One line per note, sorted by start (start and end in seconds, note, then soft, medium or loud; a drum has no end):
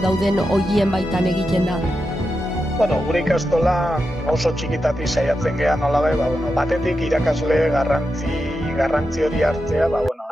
0.00 1.85 E1 medium
0.00 0.41 B3 loud
0.00 1.83 B3 medium
0.00 0.37 E4 medium
0.00 1.83 E4 medium
0.00 1.83 G#4 medium
0.00 1.83 B4 medium
0.00 0.37 E5 medium
0.00 0.39 B5 loud
0.00 0.40 B5 loud
0.00 1.80 B5 medium
0.04 0.12 E1 medium
0.04 0.13 E2 medium
0.04 0.26 E2 medium
0.04 0.13 E3 medium
0.04 0.26 G#3 medium
0.04 0.13 B3 medium
0.04 taiko mid medium
0.40 0.48 E1 medium
0.40 0.49 E2 medium
0.40 0.62 E2 medium
0.40 0.76 G#3 medium
0.40 0.48 G#3 medium
0.40 0.62 G#3 medium
0.40 0.49 E4 medium
0.40 0.76 G#5 medium
0.40 0.77 G#5 loud
0.75 0.84 E1 medium
0.75 0.84 E2 medium
0.75 0.98 E2 loud
0.75 1.81 E3 medium
0.75 0.98 E3 loud
0.75 1.09 B3 medium
0.75 1.09 G#4 medium
0.75 1.81 E5 medium
0.75 1.84 E5 loud
1.12 1.20 E1 medium
1.12 1.20 E2 medium
1.12 1.34 E3 medium
1.12 1.20 E3 medium
1.12 1.33 B3 medium
1.12 1.20 B3 medium
1.47 1.56 E1 medium
1.47 1.56 E2 medium
1.47 1.69 E3 medium
1.47 1.56 G#3 medium
1.47 1.69 B3 medium
1.47 1.56 E4 medium
1.83 3.97 D1 medium
1.83 1.91 D2 medium
1.83 2.05 D2 loud
1.83 1.91 D2 medium
1.83 2.05 D3 medium
1.83 3.62 F#3 medium
1.83 3.98 A3 medium
1.83 2.16 D4 medium
1.83 3.98 D4 medium
1.83 2.16 A4 medium
1.83 3.98 A4 medium
1.83 3.97 D5 medium
1.83 3.58 F#5 loud
1.83 3.62 F#5 medium
1.83 3.94 G#5 soft
1.83 taiko medium
2.19 2.41 D2 medium
2.19 2.27 D2 medium
2.19 2.28 D2 soft
2.19 2.40 F#3 medium
2.19 2.27 F#3 medium
2.19 2.27 D4 medium
2.19 taiko mid medium
2.54 2.76 D2 medium
2.54 2.63 D2 medium
2.54 2.64 D2 medium
2.54 2.76 F#3 medium
2.54 2.63 A3 medium
2.54 2.63 F#4 medium
2.90 2.99 D2 medium
2.90 3.12 D2 medium
2.90 3.11 D3 medium
2.90 3.24 D4 medium
2.90 3.24 A4 medium
2.90 3.94 A4 soft
2.90 3.94 A5 medium
2.90 taiko low-mid medium
3.26 3.34 D2 medium
3.26 3.35 D2 medium
3.26 3.48 D3 medium
3.26 3.34 F#3 medium
3.26 3.47 A3 medium
3.26 3.34 D4 medium
3.26 taiko high medium
3.61 3.70 D2 medium
3.61 3.70 D2 soft
3.61 3.83 D3 medium
3.61 3.83 A3 medium
3.61 3.70 A3 medium
3.61 3.70 F#4 soft
3.61 taiko low medium
3.96 4.06 B1 medium
3.96 8.28 B1 medium
3.96 4.18 B2 medium
3.96 4.06 B2 medium
3.96 8.22 F#3 medium
3.96 5.00 B3 medium
3.96 4.19 B3 medium
3.96 10.08 B3 medium
3.96 4.30 B4 medium
3.96 10.08 B4 medium
3.96 4.31 D5 medium
3.96 8.22 D5 medium
3.96 4.31 F#5 medium
3.96 taiko medium
4.33 4.42 B1 soft
4.33 4.54 B2 medium
4.33 4.42 B2 soft
4.33 4.41 B4 soft
4.33 4.55 B4 medium
4.33 4.42 D5 soft
4.33 taiko mid soft
4.68 4.77 B1 soft
4.68 4.90 B2 medium
4.68 4.77 B2 soft
4.68 4.90 D4 medium
4.68 4.76 F#4 soft
4.68 4.76 B4 soft
4.68 4.77 B4 soft
4.68 taiko mid medium
5.03 5.13 B1 medium
5.03 5.26 B2 medium
5.03 5.13 B2 medium
5.03 5.26 B3 medium
5.03 6.11 D4 medium
5.03 5.37 B4 medium
5.03 5.37 D5 medium
5.03 5.38 F#5 medium
5.03 taiko medium
5.39 5.49 B1 soft
5.39 5.62 B2 medium
5.39 5.49 B2 soft
5.39 5.48 B4 medium
5.39 5.62 B4 medium
5.39 5.49 D5 soft
5.39 7.51 E6 medium
5.39 taiko mid medium
5.76 5.97 B2 medium
5.76 taiko mid soft
6.10 6.20 B1 medium
6.10 6.33 B2 medium
6.10 6.20 B2 medium
6.10 6.33 B3 medium
6.10 7.16 E4 medium
6.10 7.18 E4 medium
6.10 6.45 B4 medium
6.10 6.45 D5 medium
6.10 6.46 F#5 medium
6.10 taiko medium
6.47 6.56 B1 soft
6.47 6.68 B2 medium
6.47 6.56 B2 soft
6.47 6.55 B4 soft
6.47 6.69 B4 medium
6.47 6.55 D5 soft
6.47 taiko mid soft
6.82 6.91 B1 soft
6.82 7.05 B2 medium
6.82 6.92 B2 soft
6.82 7.05 D4 medium
6.82 6.91 F#4 soft
6.82 6.90 B4 soft
6.82 6.91 B4 soft
6.82 taiko mid soft
7.17 7.27 B1 medium
7.17 7.27 B2 medium
7.17 7.41 B2 medium
7.17 7.40 B3 medium
7.17 8.26 D4 medium
7.17 8.24 D4 medium
7.17 7.51 B4 medium
7.17 7.51 D5 medium
7.17 7.52 F#5 medium
7.17 taiko medium
7.54 7.63 B1 soft
7.54 7.76 B2 medium
7.54 7.63 B2 soft
7.54 7.62 B4 soft
7.54 7.76 B4 medium
7.54 7.62 D5 soft
7.54 9.65 G#6 soft
7.54 taiko mid medium
7.90 8.12 B2 medium
7.90 taiko mid soft
8.25 10.08 E1 medium
8.25 8.34 E1 medium
8.25 8.47 E2 medium
8.25 8.34 E2 medium
8.25 8.47 E3 medium
8.25 10.08 G#3 medium
8.25 9.31 E4 medium
8.25 9.33 E4 medium
8.25 8.59 B4 medium
8.25 8.59 E5 medium
8.25 10.08 E5 medium
8.25 8.59 G#5 medium
8.25 taiko medium
8.61 8.70 E1 soft
8.61 8.83 E2 medium
8.61 8.70 E2 soft
8.61 8.83 E4 medium
8.61 8.69 B4 soft
8.61 8.69 E5 soft
8.61 10.08 F#5 soft
8.61 10.08 F#6 medium
8.61 taiko mid soft
8.96 9.05 E1 soft
8.96 9.05 E2 soft
8.96 9.19 E2 medium
8.96 9.19 G#3 medium
8.96 9.06 G#4 soft
8.96 9.04 B4 soft
8.96 9.06 B4 soft
8.96 taiko mid soft
9.31 9.41 E1 medium
9.31 9.54 E2 medium
9.31 9.42 E2 medium
9.31 9.54 E3 medium
9.31 10.08 G#4 medium
9.31 9.67 B4 medium
9.31 9.66 E5 medium
9.31 9.66 G#5 medium
9.31 taiko medium
9.68 9.77 E1 soft
9.68 9.90 E2 medium
9.68 9.77 E2 soft
9.68 9.90 E4 medium
9.68 9.77 B4 soft
9.68 9.77 E5 soft
9.68 taiko mid soft
10.04 10.08 E2 medium
10.04 taiko mid soft